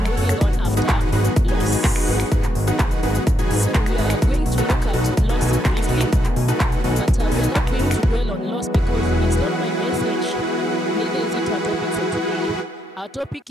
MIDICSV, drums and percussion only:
0, 0, Header, 1, 2, 480
1, 0, Start_track
1, 0, Key_signature, 4, "major"
1, 0, Tempo, 476190
1, 414, Time_signature, 4, 2, 24, 8
1, 13529, End_track
2, 0, Start_track
2, 0, Title_t, "Drums"
2, 55, Note_on_c, 9, 26, 73
2, 55, Note_on_c, 9, 42, 36
2, 58, Note_on_c, 9, 82, 33
2, 156, Note_off_c, 9, 26, 0
2, 156, Note_off_c, 9, 42, 0
2, 158, Note_off_c, 9, 82, 0
2, 175, Note_on_c, 9, 46, 99
2, 276, Note_off_c, 9, 46, 0
2, 295, Note_on_c, 9, 26, 84
2, 295, Note_on_c, 9, 42, 39
2, 298, Note_on_c, 9, 82, 67
2, 396, Note_off_c, 9, 26, 0
2, 396, Note_off_c, 9, 42, 0
2, 399, Note_off_c, 9, 82, 0
2, 414, Note_on_c, 9, 36, 127
2, 415, Note_on_c, 9, 42, 62
2, 418, Note_on_c, 9, 82, 55
2, 515, Note_off_c, 9, 36, 0
2, 516, Note_off_c, 9, 42, 0
2, 519, Note_off_c, 9, 82, 0
2, 535, Note_on_c, 9, 42, 40
2, 538, Note_on_c, 9, 82, 35
2, 636, Note_off_c, 9, 42, 0
2, 638, Note_off_c, 9, 82, 0
2, 654, Note_on_c, 9, 46, 103
2, 755, Note_off_c, 9, 46, 0
2, 774, Note_on_c, 9, 42, 39
2, 777, Note_on_c, 9, 82, 71
2, 875, Note_off_c, 9, 42, 0
2, 878, Note_off_c, 9, 82, 0
2, 894, Note_on_c, 9, 39, 122
2, 894, Note_on_c, 9, 42, 65
2, 895, Note_on_c, 9, 36, 118
2, 897, Note_on_c, 9, 82, 56
2, 994, Note_off_c, 9, 39, 0
2, 995, Note_off_c, 9, 36, 0
2, 995, Note_off_c, 9, 42, 0
2, 997, Note_off_c, 9, 82, 0
2, 1014, Note_on_c, 9, 42, 40
2, 1017, Note_on_c, 9, 82, 35
2, 1115, Note_off_c, 9, 42, 0
2, 1118, Note_off_c, 9, 82, 0
2, 1133, Note_on_c, 9, 46, 96
2, 1234, Note_off_c, 9, 46, 0
2, 1254, Note_on_c, 9, 42, 39
2, 1257, Note_on_c, 9, 82, 67
2, 1355, Note_off_c, 9, 42, 0
2, 1358, Note_off_c, 9, 82, 0
2, 1375, Note_on_c, 9, 36, 123
2, 1375, Note_on_c, 9, 42, 68
2, 1377, Note_on_c, 9, 82, 57
2, 1475, Note_off_c, 9, 36, 0
2, 1475, Note_off_c, 9, 42, 0
2, 1478, Note_off_c, 9, 82, 0
2, 1495, Note_on_c, 9, 42, 40
2, 1497, Note_on_c, 9, 82, 34
2, 1595, Note_off_c, 9, 42, 0
2, 1598, Note_off_c, 9, 82, 0
2, 1614, Note_on_c, 9, 46, 110
2, 1715, Note_off_c, 9, 46, 0
2, 1735, Note_on_c, 9, 42, 42
2, 1737, Note_on_c, 9, 82, 74
2, 1835, Note_off_c, 9, 42, 0
2, 1838, Note_off_c, 9, 82, 0
2, 1854, Note_on_c, 9, 36, 123
2, 1854, Note_on_c, 9, 39, 110
2, 1855, Note_on_c, 9, 26, 78
2, 1855, Note_on_c, 9, 42, 64
2, 1857, Note_on_c, 9, 82, 56
2, 1955, Note_off_c, 9, 26, 0
2, 1955, Note_off_c, 9, 36, 0
2, 1955, Note_off_c, 9, 39, 0
2, 1955, Note_off_c, 9, 42, 0
2, 1958, Note_off_c, 9, 82, 0
2, 1975, Note_on_c, 9, 26, 72
2, 1975, Note_on_c, 9, 42, 37
2, 1977, Note_on_c, 9, 82, 33
2, 2075, Note_off_c, 9, 26, 0
2, 2075, Note_off_c, 9, 42, 0
2, 2078, Note_off_c, 9, 82, 0
2, 2095, Note_on_c, 9, 46, 95
2, 2195, Note_off_c, 9, 46, 0
2, 2215, Note_on_c, 9, 26, 87
2, 2215, Note_on_c, 9, 42, 39
2, 2218, Note_on_c, 9, 82, 74
2, 2316, Note_off_c, 9, 26, 0
2, 2316, Note_off_c, 9, 42, 0
2, 2319, Note_off_c, 9, 82, 0
2, 2334, Note_on_c, 9, 36, 119
2, 2335, Note_on_c, 9, 42, 65
2, 2337, Note_on_c, 9, 82, 57
2, 2435, Note_off_c, 9, 36, 0
2, 2435, Note_off_c, 9, 42, 0
2, 2438, Note_off_c, 9, 82, 0
2, 2454, Note_on_c, 9, 39, 35
2, 2454, Note_on_c, 9, 42, 40
2, 2457, Note_on_c, 9, 82, 37
2, 2554, Note_off_c, 9, 39, 0
2, 2555, Note_off_c, 9, 42, 0
2, 2558, Note_off_c, 9, 82, 0
2, 2574, Note_on_c, 9, 46, 101
2, 2674, Note_off_c, 9, 46, 0
2, 2694, Note_on_c, 9, 42, 40
2, 2697, Note_on_c, 9, 82, 69
2, 2795, Note_off_c, 9, 42, 0
2, 2798, Note_off_c, 9, 82, 0
2, 2813, Note_on_c, 9, 39, 113
2, 2814, Note_on_c, 9, 36, 118
2, 2814, Note_on_c, 9, 42, 64
2, 2817, Note_on_c, 9, 82, 59
2, 2914, Note_off_c, 9, 39, 0
2, 2914, Note_off_c, 9, 42, 0
2, 2915, Note_off_c, 9, 36, 0
2, 2917, Note_off_c, 9, 82, 0
2, 2934, Note_on_c, 9, 42, 39
2, 2937, Note_on_c, 9, 82, 36
2, 3034, Note_off_c, 9, 42, 0
2, 3037, Note_off_c, 9, 82, 0
2, 3053, Note_on_c, 9, 46, 88
2, 3154, Note_off_c, 9, 46, 0
2, 3174, Note_on_c, 9, 42, 40
2, 3177, Note_on_c, 9, 82, 69
2, 3275, Note_off_c, 9, 42, 0
2, 3278, Note_off_c, 9, 82, 0
2, 3294, Note_on_c, 9, 36, 118
2, 3294, Note_on_c, 9, 42, 69
2, 3297, Note_on_c, 9, 82, 60
2, 3395, Note_off_c, 9, 36, 0
2, 3395, Note_off_c, 9, 42, 0
2, 3398, Note_off_c, 9, 82, 0
2, 3414, Note_on_c, 9, 42, 42
2, 3417, Note_on_c, 9, 82, 37
2, 3515, Note_off_c, 9, 42, 0
2, 3518, Note_off_c, 9, 82, 0
2, 3535, Note_on_c, 9, 46, 110
2, 3635, Note_off_c, 9, 46, 0
2, 3655, Note_on_c, 9, 42, 44
2, 3658, Note_on_c, 9, 82, 73
2, 3756, Note_off_c, 9, 42, 0
2, 3759, Note_off_c, 9, 82, 0
2, 3774, Note_on_c, 9, 26, 80
2, 3774, Note_on_c, 9, 36, 115
2, 3774, Note_on_c, 9, 39, 108
2, 3774, Note_on_c, 9, 42, 66
2, 3777, Note_on_c, 9, 82, 54
2, 3875, Note_off_c, 9, 26, 0
2, 3875, Note_off_c, 9, 36, 0
2, 3875, Note_off_c, 9, 39, 0
2, 3875, Note_off_c, 9, 42, 0
2, 3878, Note_off_c, 9, 82, 0
2, 3894, Note_on_c, 9, 26, 70
2, 3894, Note_on_c, 9, 42, 41
2, 3897, Note_on_c, 9, 82, 36
2, 3995, Note_off_c, 9, 26, 0
2, 3995, Note_off_c, 9, 42, 0
2, 3998, Note_off_c, 9, 82, 0
2, 4014, Note_on_c, 9, 46, 94
2, 4115, Note_off_c, 9, 46, 0
2, 4134, Note_on_c, 9, 26, 83
2, 4134, Note_on_c, 9, 42, 41
2, 4137, Note_on_c, 9, 82, 72
2, 4235, Note_off_c, 9, 26, 0
2, 4235, Note_off_c, 9, 42, 0
2, 4237, Note_off_c, 9, 82, 0
2, 4254, Note_on_c, 9, 36, 115
2, 4254, Note_on_c, 9, 42, 69
2, 4257, Note_on_c, 9, 82, 58
2, 4355, Note_off_c, 9, 36, 0
2, 4355, Note_off_c, 9, 42, 0
2, 4358, Note_off_c, 9, 82, 0
2, 4374, Note_on_c, 9, 42, 42
2, 4377, Note_on_c, 9, 82, 37
2, 4475, Note_off_c, 9, 42, 0
2, 4477, Note_off_c, 9, 82, 0
2, 4493, Note_on_c, 9, 46, 97
2, 4594, Note_off_c, 9, 46, 0
2, 4614, Note_on_c, 9, 42, 42
2, 4617, Note_on_c, 9, 82, 75
2, 4715, Note_off_c, 9, 42, 0
2, 4718, Note_off_c, 9, 82, 0
2, 4734, Note_on_c, 9, 36, 117
2, 4734, Note_on_c, 9, 39, 121
2, 4734, Note_on_c, 9, 42, 72
2, 4737, Note_on_c, 9, 82, 61
2, 4834, Note_off_c, 9, 39, 0
2, 4835, Note_off_c, 9, 36, 0
2, 4835, Note_off_c, 9, 42, 0
2, 4837, Note_off_c, 9, 82, 0
2, 4854, Note_on_c, 9, 42, 44
2, 4857, Note_on_c, 9, 82, 35
2, 4955, Note_off_c, 9, 42, 0
2, 4958, Note_off_c, 9, 82, 0
2, 4974, Note_on_c, 9, 46, 92
2, 5075, Note_off_c, 9, 46, 0
2, 5094, Note_on_c, 9, 42, 44
2, 5097, Note_on_c, 9, 82, 72
2, 5195, Note_off_c, 9, 42, 0
2, 5198, Note_off_c, 9, 82, 0
2, 5214, Note_on_c, 9, 36, 110
2, 5214, Note_on_c, 9, 42, 69
2, 5217, Note_on_c, 9, 82, 61
2, 5315, Note_off_c, 9, 36, 0
2, 5315, Note_off_c, 9, 42, 0
2, 5318, Note_off_c, 9, 82, 0
2, 5334, Note_on_c, 9, 42, 42
2, 5337, Note_on_c, 9, 82, 37
2, 5435, Note_off_c, 9, 42, 0
2, 5437, Note_off_c, 9, 82, 0
2, 5453, Note_on_c, 9, 46, 103
2, 5554, Note_off_c, 9, 46, 0
2, 5574, Note_on_c, 9, 42, 42
2, 5577, Note_on_c, 9, 82, 73
2, 5675, Note_off_c, 9, 42, 0
2, 5678, Note_off_c, 9, 82, 0
2, 5694, Note_on_c, 9, 26, 77
2, 5694, Note_on_c, 9, 39, 119
2, 5694, Note_on_c, 9, 42, 68
2, 5695, Note_on_c, 9, 36, 113
2, 5697, Note_on_c, 9, 82, 56
2, 5795, Note_off_c, 9, 26, 0
2, 5795, Note_off_c, 9, 36, 0
2, 5795, Note_off_c, 9, 39, 0
2, 5795, Note_off_c, 9, 42, 0
2, 5798, Note_off_c, 9, 82, 0
2, 5815, Note_on_c, 9, 26, 61
2, 5815, Note_on_c, 9, 42, 40
2, 5818, Note_on_c, 9, 82, 36
2, 5915, Note_off_c, 9, 26, 0
2, 5915, Note_off_c, 9, 42, 0
2, 5918, Note_off_c, 9, 82, 0
2, 5935, Note_on_c, 9, 46, 87
2, 6035, Note_off_c, 9, 46, 0
2, 6054, Note_on_c, 9, 26, 84
2, 6054, Note_on_c, 9, 42, 44
2, 6057, Note_on_c, 9, 82, 73
2, 6155, Note_off_c, 9, 26, 0
2, 6155, Note_off_c, 9, 42, 0
2, 6158, Note_off_c, 9, 82, 0
2, 6175, Note_on_c, 9, 36, 123
2, 6175, Note_on_c, 9, 42, 72
2, 6177, Note_on_c, 9, 82, 58
2, 6275, Note_off_c, 9, 36, 0
2, 6275, Note_off_c, 9, 42, 0
2, 6278, Note_off_c, 9, 82, 0
2, 6295, Note_on_c, 9, 39, 39
2, 6295, Note_on_c, 9, 42, 41
2, 6298, Note_on_c, 9, 82, 35
2, 6396, Note_off_c, 9, 39, 0
2, 6396, Note_off_c, 9, 42, 0
2, 6399, Note_off_c, 9, 82, 0
2, 6414, Note_on_c, 9, 46, 111
2, 6515, Note_off_c, 9, 46, 0
2, 6535, Note_on_c, 9, 42, 43
2, 6537, Note_on_c, 9, 82, 71
2, 6635, Note_off_c, 9, 42, 0
2, 6638, Note_off_c, 9, 82, 0
2, 6655, Note_on_c, 9, 36, 120
2, 6655, Note_on_c, 9, 39, 124
2, 6655, Note_on_c, 9, 42, 67
2, 6658, Note_on_c, 9, 82, 57
2, 6755, Note_off_c, 9, 36, 0
2, 6756, Note_off_c, 9, 39, 0
2, 6756, Note_off_c, 9, 42, 0
2, 6759, Note_off_c, 9, 82, 0
2, 6775, Note_on_c, 9, 42, 43
2, 6778, Note_on_c, 9, 82, 35
2, 6876, Note_off_c, 9, 42, 0
2, 6878, Note_off_c, 9, 82, 0
2, 6895, Note_on_c, 9, 46, 91
2, 6996, Note_off_c, 9, 46, 0
2, 7015, Note_on_c, 9, 42, 42
2, 7018, Note_on_c, 9, 82, 73
2, 7116, Note_off_c, 9, 42, 0
2, 7119, Note_off_c, 9, 82, 0
2, 7135, Note_on_c, 9, 36, 125
2, 7135, Note_on_c, 9, 42, 76
2, 7137, Note_on_c, 9, 82, 60
2, 7235, Note_off_c, 9, 36, 0
2, 7235, Note_off_c, 9, 42, 0
2, 7238, Note_off_c, 9, 82, 0
2, 7254, Note_on_c, 9, 42, 45
2, 7257, Note_on_c, 9, 82, 36
2, 7355, Note_off_c, 9, 42, 0
2, 7358, Note_off_c, 9, 82, 0
2, 7374, Note_on_c, 9, 46, 109
2, 7475, Note_off_c, 9, 46, 0
2, 7494, Note_on_c, 9, 42, 45
2, 7497, Note_on_c, 9, 82, 73
2, 7595, Note_off_c, 9, 42, 0
2, 7598, Note_off_c, 9, 82, 0
2, 7614, Note_on_c, 9, 36, 112
2, 7614, Note_on_c, 9, 39, 123
2, 7615, Note_on_c, 9, 26, 73
2, 7615, Note_on_c, 9, 42, 67
2, 7617, Note_on_c, 9, 82, 56
2, 7715, Note_off_c, 9, 26, 0
2, 7715, Note_off_c, 9, 36, 0
2, 7715, Note_off_c, 9, 39, 0
2, 7715, Note_off_c, 9, 42, 0
2, 7718, Note_off_c, 9, 82, 0
2, 7734, Note_on_c, 9, 26, 66
2, 7734, Note_on_c, 9, 42, 40
2, 7737, Note_on_c, 9, 82, 35
2, 7835, Note_off_c, 9, 26, 0
2, 7835, Note_off_c, 9, 42, 0
2, 7838, Note_off_c, 9, 82, 0
2, 7854, Note_on_c, 9, 46, 96
2, 7955, Note_off_c, 9, 46, 0
2, 7974, Note_on_c, 9, 26, 78
2, 7974, Note_on_c, 9, 42, 44
2, 7977, Note_on_c, 9, 82, 74
2, 8075, Note_off_c, 9, 26, 0
2, 8075, Note_off_c, 9, 42, 0
2, 8078, Note_off_c, 9, 82, 0
2, 8094, Note_on_c, 9, 36, 113
2, 8195, Note_off_c, 9, 36, 0
2, 8814, Note_on_c, 9, 36, 114
2, 8915, Note_off_c, 9, 36, 0
2, 13529, End_track
0, 0, End_of_file